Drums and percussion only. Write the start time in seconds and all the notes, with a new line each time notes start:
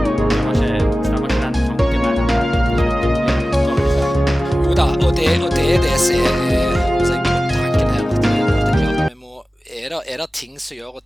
0.05 closed hi-hat
0.18 closed hi-hat
0.30 snare, closed hi-hat
0.43 closed hi-hat
0.55 kick, open hi-hat
0.67 closed hi-hat
0.80 kick, closed hi-hat
0.92 closed hi-hat
1.05 closed hi-hat
1.17 closed hi-hat
1.30 snare, closed hi-hat
1.42 closed hi-hat
1.54 open hi-hat
1.66 closed hi-hat
1.79 kick, closed hi-hat
1.91 closed hi-hat
2.04 closed hi-hat
2.16 closed hi-hat
2.29 snare, closed hi-hat
2.41 closed hi-hat
2.53 kick, closed hi-hat
2.66 closed hi-hat
2.78 kick, closed hi-hat
2.91 closed hi-hat
3.03 closed hi-hat
3.15 closed hi-hat
3.28 snare, closed hi-hat
3.40 closed hi-hat
3.53 open hi-hat
3.65 closed hi-hat
3.77 kick, closed hi-hat
3.90 closed hi-hat
4.02 closed hi-hat
4.15 closed hi-hat
4.27 snare, closed hi-hat
4.39 closed hi-hat
4.52 kick, closed hi-hat
4.64 closed hi-hat
4.76 kick, closed hi-hat
4.89 closed hi-hat
5.01 kick, closed hi-hat
5.14 closed hi-hat
5.26 snare, closed hi-hat
5.39 closed hi-hat
5.51 open hi-hat
5.63 closed hi-hat
5.76 kick, closed hi-hat
5.88 closed hi-hat
6.00 closed hi-hat
6.13 closed hi-hat
6.25 snare, closed hi-hat
6.38 closed hi-hat
6.50 kick, closed hi-hat
6.63 closed hi-hat
6.75 kick, closed hi-hat
6.87 closed hi-hat
7.00 closed hi-hat
7.12 closed hi-hat
7.25 snare, closed hi-hat
7.37 closed hi-hat
7.49 open hi-hat
7.62 closed hi-hat
7.74 kick, closed hi-hat
7.86 closed hi-hat
7.99 closed hi-hat
8.11 closed hi-hat
8.24 snare, closed hi-hat
8.36 closed hi-hat
8.48 kick, open hi-hat
8.61 closed hi-hat
8.73 kick, closed hi-hat
8.86 closed hi-hat
8.98 closed hi-hat